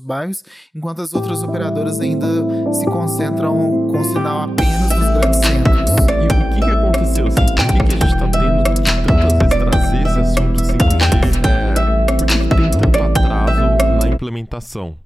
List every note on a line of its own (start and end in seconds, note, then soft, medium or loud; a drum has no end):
1.15 2.22 A2 medium
1.15 1.45 G4 loud
1.36 2.44 E3 medium
1.48 1.98 E4 medium
1.58 2.64 G3 medium
1.80 2.87 A3 medium
2.01 3.08 C4 loud
2.23 2.86 A2 medium
2.23 2.63 E4 medium
2.66 3.28 G3 medium
2.66 2.86 D4 medium
2.87 3.93 A2 medium
2.87 3.17 G4 loud
3.08 4.15 E3 medium
3.19 3.69 E4 medium
3.29 4.36 G3 medium
3.51 4.58 A3 medium
3.72 4.58 C4 medium
3.94 4.58 A2 medium
3.94 4.14 F4 medium
4.16 4.36 G4 medium
4.37 4.58 G3 medium
4.58 5.61 A1 loud
4.58 5.65 E3 loud
4.58 4.89 G5 loud
4.58 kick loud
4.58 closed hi-hat medium
4.58 crash loud
4.80 5.87 G3 medium
4.90 5.41 E5 medium
4.90 closed hi-hat medium
5.01 6.07 A3 medium
5.22 6.30 C4 loud
5.22 cross-stick loud
5.22 closed hi-hat medium
5.33 closed hi-hat medium
5.44 6.51 E4 loud
5.44 clap loud
5.44 closed hi-hat medium
5.65 5.88 A1 loud
5.65 6.28 E3 medium
5.65 6.06 E5 medium
5.65 kick loud
5.87 5.97 A2 loud
5.87 closed hi-hat medium
5.98 6.28 A1 loud
5.98 kick loud
6.08 6.71 A3 medium
6.08 6.28 D5 medium
6.08 cross-stick medium
6.08 closed hi-hat medium
6.30 7.33 A1 loud
6.30 7.35 E3 loud
6.30 6.60 G5 loud
6.30 kick loud
6.30 closed hi-hat medium
6.51 7.58 G3 medium
6.62 7.12 E5 medium
6.72 7.78 A3 medium
6.93 8.01 C4 medium
6.93 cross-stick loud
6.93 closed hi-hat medium
7.15 8.01 E4 loud
7.15 closed hi-hat medium
7.37 7.60 A1 loud
7.37 8.00 E3 medium
7.37 7.57 F5 medium
7.37 kick loud
7.37 closed hi-hat medium
7.48 closed hi-hat medium
7.58 7.68 C3 loud
7.58 7.79 G5 medium
7.58 clap loud
7.69 7.79 A1 loud
7.69 kick loud
7.69 closed hi-hat medium
7.79 8.00 A1 loud
7.79 8.01 A3 medium
7.79 kick loud
7.79 cross-stick medium
7.90 closed hi-hat loud
8.01 8.56 E1 loud
8.01 9.07 E3 loud
8.01 8.31 G5 loud
8.01 kick loud
8.01 closed hi-hat medium
8.23 9.30 G3 medium
8.33 8.84 E5 medium
8.33 closed hi-hat medium
8.44 9.50 B3 medium
8.55 8.83 G1 loud
8.65 9.73 E4 medium
8.65 cross-stick loud
8.65 closed hi-hat medium
8.76 closed hi-hat medium
8.82 9.07 E1 loud
8.86 9.94 E5 medium
8.86 clap loud
8.86 closed hi-hat medium
9.08 9.39 E2 loud
9.08 9.72 E3 medium
9.08 9.49 E5 medium
9.08 kick loud
9.30 closed hi-hat medium
9.40 9.71 E1 loud
9.40 kick loud
9.51 10.15 B3 medium
9.51 9.71 D5 medium
9.51 cross-stick medium
9.51 closed hi-hat medium
9.72 10.76 E1 loud
9.72 10.79 E3 loud
9.72 10.03 G5 loud
9.72 kick loud
9.72 closed hi-hat medium
9.94 11.01 G3 medium
10.05 10.55 E5 medium
10.16 11.21 B3 medium
10.37 11.44 E4 medium
10.37 cross-stick loud
10.37 closed hi-hat medium
10.58 11.44 E5 medium
10.58 closed hi-hat medium
10.80 11.11 E2 loud
10.80 11.42 E3 medium
10.80 11.00 F5 medium
10.80 kick loud
10.80 closed hi-hat medium
10.90 closed hi-hat medium
11.01 11.21 G5 medium
11.01 clap loud
11.12 11.22 E1 loud
11.12 kick loud
11.12 closed hi-hat medium
11.22 11.43 E1 loud
11.22 11.44 B3 medium
11.22 kick loud
11.22 cross-stick medium
11.22 open hi-hat soft
11.33 closed hi-hat medium
11.43 12.47 A1 loud
11.43 12.51 E3 loud
11.43 11.74 G5 loud
11.43 kick loud
11.43 closed hi-hat medium
11.66 12.73 G3 medium
11.76 12.26 E5 medium
11.76 closed hi-hat medium
11.87 12.93 A3 medium
12.08 13.15 C4 medium
12.08 cross-stick loud
12.08 closed hi-hat medium
12.19 closed hi-hat medium
12.30 13.37 E4 loud
12.30 clap loud
12.30 closed hi-hat medium
12.51 12.74 A1 loud
12.51 13.14 E3 medium
12.51 12.91 E5 medium
12.51 kick loud
12.72 12.83 A2 loud
12.72 closed hi-hat medium
12.83 13.14 A1 loud
12.83 kick loud
12.94 13.56 A3 medium
12.94 13.14 D5 medium
12.94 cross-stick medium
12.94 closed hi-hat medium
13.15 14.19 A1 loud
13.15 14.19 E3 loud
13.15 13.46 G5 loud
13.15 kick loud
13.15 closed hi-hat medium
13.37 14.19 G3 medium
13.47 13.98 E5 medium
13.58 14.19 A3 medium
13.79 14.19 C4 medium
13.79 cross-stick loud
13.79 closed hi-hat medium
14.01 14.19 E4 loud
14.01 closed hi-hat medium